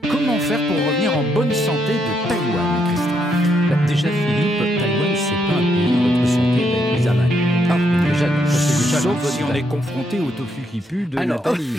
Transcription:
\new Staff \with { instrumentName = "Distorted electric guitar" } { \time 4/4 \key d \dorian \tempo 4 = 82 <d d'>4 <c' c''>8 d8 <a a'>4 <f f'>4 | <d d'>8 <f f'>8 d8 <gis gis'>4 <g g'>4 <f f'>8 | <b, b>4 <a a'>8 b,8 <f f'>4 <d d'>4 | <b, b>8 <d d'>8 b,8 <f f'>8 <a, a>4 <d d'>8 <f f'>8 | }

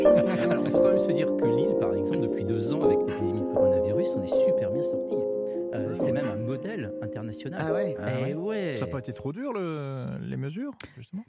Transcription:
<<
  \new Staff \with { instrumentName = "Upright piano" } { \time 4/4 \key aes \lydian \tempo 4 = 76 << { d''4 c''4 bes'2 | aes'4 c''4 c''4 aes'8 r8 | c''1 | } \\ { r1 | r1 | r2 <aes' c'' ees''>2 | } >> }
  \new Staff \with { instrumentName = "Upright piano" } { \clef bass \time 4/4 \key aes \lydian bes,16 g16 f'16 d'16 f16 g16 f'16 d'16 f16 g16 f'16 d'16 f16 g16 f'16 d'16 | f,16 aes16 f'16 c'16 c16 aes16 f'16 c'16 c16 aes16 f'16 c'16 c16 aes16 f'16 c'16 | <aes,, ees,>1 | }
>>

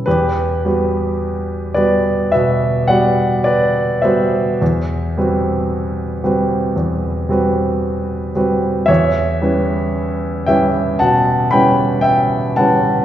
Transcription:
\new Staff \with { instrumentName = "Grand piano" } { \time 4/4 \key e \minor \tempo 4 = 56 << { <g' b'>4. <b' d''>8 <b' e''>8 <d'' fis''>8 <b' d''>8 <c'' e''>8~ | <c'' e''>2.~ <c'' e''>8 r8 | <cis'' e''>4. <e'' g''>8 <fis'' a''>8 <g'' b''>8 <e'' g''>8 <fis'' a''>8 | } \\ { e,8 <g b fis' b'>4 <g b fis'>8 b,8 <g b fis' b'>4 <g b fis' b'>8 | e,8 <g c' fis' b'>4 <g c' fis' b'>8 e,8 <g c' fis' b'>4 <g c' fis' b'>8 | e,8 <g cis' e' b'>4 <g cis' e' b'>8 b,8 <g cis' e' b'>4 <g cis' e' b'>8 | } >> }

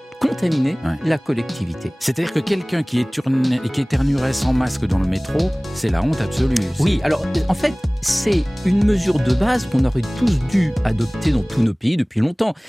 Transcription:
<<
  \new Staff \with { instrumentName = "Violin section" } { \time 4/4 \key b \dorian \tempo 4 = 123 <b' gis''>1~ | <b' gis''>1 | <b' gis''>1~ | <b' gis''>1~ |
<b' gis''>1~ | <b' gis''>1 | }
  \new Staff \with { instrumentName = "Vibraphone" } { \time 4/4 \key b \dorian r1 | r1 | r2 r16 e''8 cis''16 r4 | r8. b'8. r8. cis''4 r8. |
r2 r16 e''8 cis''16 cis''16 r8 b'16 | r4. b'16 b'16 r8. a'16 a'16 r16 a'8 | }
  \new Staff \with { instrumentName = "Synth stab" } { \time 4/4 \key b \dorian r8 <b, cis' fis' b' cis''>8. <b, cis' fis' b' e''>8 r16 <b, cis' fis' b' cis''>16 r8 <b, cis' fis' b' cis''>8 r16 <a, cis' fis' b' cis''>16 r16 | r8 <a e' gis' a' cis''>8. <a e' gis' a' fis''>8 r16 <a e' gis' a' cis''>16 r8 <a e' gis' a' cis''>16 r16 <a e' gis' a' b'>16 <cis e' gis' a' fis''>16 r16 | r8 <cis e' gis' b' cis''>8. <cis e' gis' b' e''>8 r16 <cis e' gis' b' cis''>16 r8 <cis e' gis' b' cis''>8 r16 <fis e' fis' a' cis''>16 r16 | r8 <fis e' fis' a' cis''>8. <fis e' fis' a' e''>8 r16 <fis e' fis' a' cis''>16 r8 <fis e' fis' a' cis''>8 r16 <b, cis' fis' b' cis''>16 r16 |
r8 <b, cis' fis' b' cis''>8. <b, cis' fis' b' e''>8 r16 <b, cis' fis' b' cis''>16 r8 <b, cis' fis' b' cis''>8 r16 <a, cis' fis' b' cis''>16 r16 | r8 <a e' gis' a' cis''>8. <a e' gis' a' fis''>8 r16 <a e' gis' a' cis''>16 r8 <a e' gis' a' cis''>8 r16 <cis e' gis' a' cis''>16 r16 | }
  \new Staff \with { instrumentName = "Fingered electric bass" } { \clef bass \time 4/4 \key b \dorian r1 | r1 | r8 cis,8. cis,8. cis,8. cis,8. fis,,16 r16 | r8 fis,,8. fis,,8. fis,,8. fis,8. b,,16 r16 |
r8 b,,8. b,,8. b,,8. b,,8. b,,16 r16 | r8 a,,8. a,,8. r8. a,,8. a,,16 r16 | }
  \new DrumStaff \with { instrumentName = "Drums" } \drummode { \time 4/4 r4 sn4 r4 sn4 | r4 sn4 r4 sn4 | <cymc hh bd>16 hh16 hho16 hh16 <hh bd sn>16 hh16 hho16 hh16 <hh bd>16 hh16 hho16 hh16 <hh bd sn>16 hh16 hho8 | <hh bd>16 hh16 hho16 hh16 <hh bd sn>16 hh16 hho16 hh16 <hh bd>16 hh16 hho16 hh16 <hh bd sn>16 hh16 hho8 |
<hh bd>16 hh16 hho16 hh16 <hh bd sn>16 hh16 hho16 hh16 <hh bd>16 hh16 hho16 hh16 <hh bd sn>16 hh16 hho8 | <hh bd>16 hh16 hho16 <hh sn>16 <hh bd sn>16 hh16 hho16 hh16 <hh bd>16 hh16 hho16 hh16 <hh bd sn>16 hh16 hho16 hh16 | }
>>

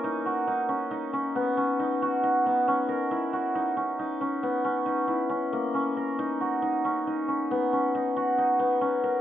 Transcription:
\new Staff \with { instrumentName = "Hammered dulcimer" } { \time 7/4 \key b \major \tempo 4 = 137 dis'8 fis'8 dis'8 cis'8 dis'8 cis'8 b8 cis'8 dis'8 fis'8 dis'8 b8 cis'8 ais'8 | e'8 fis'8 dis'8 cis'8 dis'8 cis'8 b8 cis'8 dis'8 e'8 cis'8 ais8 cis'8 ais'8 | dis'8 fis'8 dis'8 cis'8 dis'8 cis'8 b8 cis'8 dis'8 fis'8 dis'8 b8 cis'8 ais'8 | }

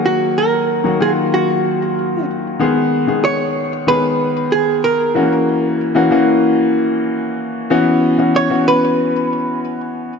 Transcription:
<<
  \new Staff \with { instrumentName = "Hollow-body jazz guitar" } { \time 4/4 \key fis \mixolydian \tempo 4 = 94 fis'8 ais'4 gis'8 fis'4. r8 | r4 cis''4 b'4 gis'8 ais'8~ | ais'2. r4 | r4 cis''8 b'2~ b'8 | }
  \new Staff \with { instrumentName = "Grand piano" } { \time 4/4 \key fis \mixolydian <dis fis ais fis'>4 r16 <dis fis ais fis'>16 <dis fis ais eis' fis'>4. r4 | <dis gis b gis'>8 r16 <dis gis b gis'>4 r16 <dis gis b gis'>4. r8 | <e gis ais cis' fis'>4 r16 <e ais cis' fis'>16 <e ais cis' fis'>4. r4 | <e b cis' fis'>8 r16 <e b cis' fis'>8 <e b cis' fis'>4. r4 r16 | }
>>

